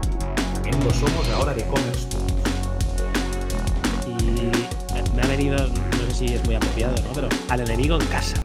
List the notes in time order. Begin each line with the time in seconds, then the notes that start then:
Already playing: F#1 F#3 C#4 E4
0.03 kick, closed hi-hat
0.12 closed hi-hat
0.20 F#1, closed hi-hat
0.38 snare, closed hi-hat
0.55 closed hi-hat
0.64 closed hi-hat
0.72 G1, cross-stick, snare, closed hi-hat, reverse cymbal
0.81 snare, closed hi-hat
0.90 F#1, kick, snare, closed hi-hat
0.98 closed hi-hat
1.07 F#1, snare, closed hi-hat
1.16 kick, cross-stick
1.25 snare, closed hi-hat
1.33 snare, closed hi-hat
1.42 F#1 F#4, kick, closed hi-hat, ride
1.51 cross-stick
1.59 closed hi-hat, ride
1.77 snare, closed hi-hat, ride
1.94 kick, cross-stick, closed hi-hat, ride
2.03 closed hi-hat
2.11 F#1, closed hi-hat, ride
2.20 closed hi-hat
2.29 kick, closed hi-hat, ride
2.37 snare
2.46 snare, closed hi-hat, open hi-hat, ride
2.55 snare
2.63 closed hi-hat, ride
2.71 F1
2.81 kick, closed hi-hat, ride
2.89 closed hi-hat
2.98 F#1, closed hi-hat, ride
3.15 snare, closed hi-hat, ride
3.33 closed hi-hat, ride
3.41 closed hi-hat
3.50 E1, closed hi-hat, ride
3.59 closed hi-hat
3.67 kick, closed hi-hat, ride
3.76 snare
3.85 F#1, snare, closed hi-hat, ride
3.93 cross-stick
4.02 closed hi-hat, ride
4.19 F#1, kick, closed hi-hat, ride
4.28 cross-stick
4.37 closed hi-hat, ride
4.54 snare, closed hi-hat, ride
4.71 kick, cross-stick, closed hi-hat, ride
4.80 closed hi-hat
4.89 F#1, closed hi-hat, ride
4.97 closed hi-hat
5.06 kick, closed hi-hat, ride
5.15 snare
5.23 snare, closed hi-hat, open hi-hat, ride
5.32 snare
5.41 closed hi-hat, ride
5.58 kick, closed hi-hat, ride
5.67 closed hi-hat
5.75 F#1, closed hi-hat, ride
5.93 snare, closed hi-hat, ride
6.10 kick, closed hi-hat, ride
6.19 closed hi-hat
6.27 A1, closed hi-hat, ride
6.36 closed hi-hat
6.45 kick, closed hi-hat, ride
6.62 snare, closed hi-hat, ride
6.71 cross-stick
6.79 F#1, closed hi-hat, ride
6.88 snare
6.97 F#1 A4, kick, closed hi-hat, ride
7.06 cross-stick
7.14 closed hi-hat, ride
7.32 snare, closed hi-hat, ride
7.49 kick, cross-stick, closed hi-hat, ride
7.58 closed hi-hat
7.66 F#1, closed hi-hat, ride
7.75 closed hi-hat
7.83 kick, closed hi-hat, ride
7.92 snare
8.01 snare, closed hi-hat, open hi-hat, ride
8.10 snare
8.18 closed hi-hat, ride
8.35 kick, closed hi-hat, ride